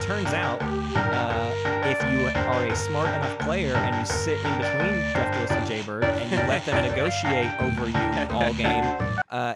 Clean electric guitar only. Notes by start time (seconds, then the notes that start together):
0.25 D4 G4 A#4
0.95 D4 G4 A#4
1.65 D4 G4 A#4
2.35 D4 G4 A#4
3.04 D4 G4 A#4
3.75 D4 G4 A#4
4.45 D4 G4 A#4
5.15 D4 G4 A#4
5.50 D4 G4 A#4
6.02 D4 G4 A#4
6.37 D4 G4 A#4
6.72 D4 G4 A#4
7.24 D4 G4 A#4
7.94 D4 G4 A#4
8.64 D4 F#4 A4
8.83 C5
9.00 D5
9.18 F#5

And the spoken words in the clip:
turns out uh, if you are a smart enough player and you sit in between Defterus and Jaybird and you let them negotiate over you all game, uh,